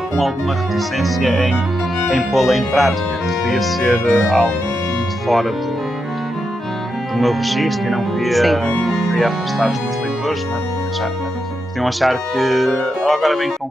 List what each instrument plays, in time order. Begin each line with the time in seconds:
Already playing: violin C#5
0.10 cello F2, viola G#4, violin F5
0.25 viola D#4
0.39 cello F#2, viola F4, violin D#5
0.47 violin F5
0.53 viola F#4, violin D#5
0.63 violin F5
0.67 cello G#2, viola F4, violin D#5
0.78 viola D#4, violin F5
0.86 violin D#5
0.94 cello F2, viola C#4
1.08 viola B3
1.22 cello F#2, viola A#3, violin C#5
1.36 viola C#4
1.50 viola D#4, violin F#5
1.66 viola F4
1.79 cello F2, violin F4 F5
1.93 violin F#5
2.08 cello D#2, violin F5
2.22 cello C#2
2.36 cello C2, violin G#4 D#5
2.50 cello C#2
2.64 cello D#2, violin C#5
2.78 cello F2
2.92 cello F#2, violin D#4 C5
3.06 cello D#2
3.20 cello F2, violin F4 A#4
3.35 cello F#2
3.49 cello G#2, violin C5
3.63 cello F2
3.77 cello F#2, violin C#5
3.91 cello A#2
4.06 cello G#2, violin D#4 D#5
4.20 cello F#2
4.34 cello F2, violin C5
4.49 cello D#2
4.62 cello C#2, violin F4 C#5
4.77 cello F2
4.91 cello F#2
5.06 cello G#2
5.20 cello A#2, viola F4, violin G#4
5.34 violin C5
5.48 cello C3, viola D4, violin A#4
5.77 cello D3, viola C4, violin G#4
6.05 viola A#3, violin F#4
6.33 cello D#3, viola G#3, violin F4
6.62 cello A#2, viola F#3, violin D#4
6.90 cello C3, viola A#3, violin G4
7.06 viola C4
7.19 cello C#3, viola A#3
7.48 cello C3, viola G#3
7.76 cello A#2, viola G3
8.05 cello G#2, viola F3, violin G#4
8.32 cello F#2, viola D#3
8.60 cello C#3, viola A#3, violin F4 C#6
8.74 cello F#3
8.89 cello F3, viola G#3, violin A#5
9.17 cello D#3, viola F#3, violin F#4 G#5
9.45 cello C#3, viola G#3
9.62 viola A#3
9.75 cello B2, viola B3, violin G#4
10.03 cello A#2, viola C#4
10.18 viola D#4
10.32 cello F#2, viola C#4, violin A#4 A#5
10.62 viola B3
10.77 viola C#4
10.92 viola D#4
11.20 viola C#4
11.35 viola B3
11.50 viola C#4
11.79 viola D#4
11.94 viola F4
12.07 viola F#4, violin D#5 A#5
12.23 viola B4
12.36 viola A#4, violin G#5
12.50 violin F#5
12.64 viola G#4, violin C#5 F5
12.80 violin F#5
12.94 viola F#4, violin G#5
13.09 violin A#5
13.21 viola F4, violin B5
13.35 violin G#5
13.50 viola D#4, violin A#5